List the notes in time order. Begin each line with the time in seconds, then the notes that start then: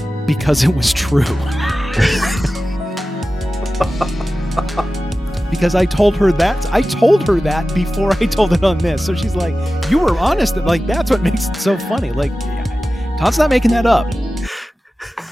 Already playing: G#2 B2 F#3 G#3 A#3 D#4 G#4 F#5 B5
0.00 B3
0.37 C#2 C#3 E3 G#3 C#5, kick, closed hi-hat
0.43 B3 D#4
0.65 closed hi-hat
0.84 C#2 E4, kick, closed hi-hat
1.08 closed hi-hat
1.27 C#2 G#4, clap, closed hi-hat
1.52 closed hi-hat
1.69 F#1 B3, kick, closed hi-hat
1.94 clap, closed hi-hat
2.09 C#3 F#3 G#3 F#4 E5 A#5, closed hi-hat
2.14 A#3 E4
2.25 closed hi-hat
2.37 F#1, kick, closed hi-hat
2.46 closed hi-hat
2.55 C#4 C#5, closed hi-hat
2.80 E5
2.98 G#4 F#5, clap, closed hi-hat
3.23 F#1 A#4 G#5, kick, closed hi-hat
3.41 F#1 E4, closed hi-hat
3.53 closed hi-hat
3.66 closed hi-hat
3.75 closed hi-hat
3.80 E1 C#3 E3 F#3 G#3 C#5 F#5 G#5 D#6, kick, closed hi-hat, crash
3.86 B3 D#4
4.09 closed hi-hat
4.27 D#4, closed hi-hat
4.51 F#1, closed hi-hat
4.70 G#4, clap, closed hi-hat
4.94 closed hi-hat
5.12 E1 C#4, kick, closed hi-hat
5.37 kick, closed hi-hat
5.55 D#4, closed hi-hat
5.80 E1, kick, closed hi-hat
5.97 G#4, kick, closed hi-hat
6.41 E1 D#4, clap, closed hi-hat
6.65 closed hi-hat
6.82 C#3 F#3 G#3 B3 C#4 F#4, closed hi-hat
7.23 D#1 D#3 F#3 A#3, kick, closed hi-hat
7.27 C#4 D#4 F#5
7.51 closed hi-hat
7.69 F#4, closed hi-hat
7.94 closed hi-hat
8.12 D#1 A#4, clap, closed hi-hat
8.37 closed hi-hat
8.55 D#2 C#4, kick, closed hi-hat
8.80 kick, closed hi-hat
8.98 E4, closed hi-hat
9.22 D#2 F#4, kick, closed hi-hat
9.40 G#4, closed hi-hat
9.66 A#4
9.83 C#1 E4, clap, closed hi-hat
10.08 D#1 F#4, kick, cross-stick, closed hi-hat
10.26 D#1 C#4, closed hi-hat
10.65 G#1 F#3 G#3 A#3 G#5 A#5, kick, closed hi-hat
10.71 B3 D#4
10.94 closed hi-hat
11.12 F#4, closed hi-hat
11.37 closed hi-hat
11.55 A#4, clap, closed hi-hat
11.80 closed hi-hat
11.98 G#1 B3, kick, closed hi-hat
12.23 kick, closed hi-hat
12.41 F#4, closed hi-hat
12.65 B1, kick, closed hi-hat
12.83 A#4, kick, closed hi-hat
13.26 G#1 F#4, clap, closed hi-hat
13.51 cross-stick, closed hi-hat
13.67 F#3 G#3 A#3 B3 F#4, closed hi-hat
14.08 F#1 F#3 G#3 A#3 G#4 E5 A#5, kick, closed hi-hat
14.14 C#4 D#4
14.22 E4
14.37 closed hi-hat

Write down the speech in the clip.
because it was true. because I told her that I told her that before I told it on this. So she's like, "You were honest. That like that's what makes it so funny." Like Todd's not making that up.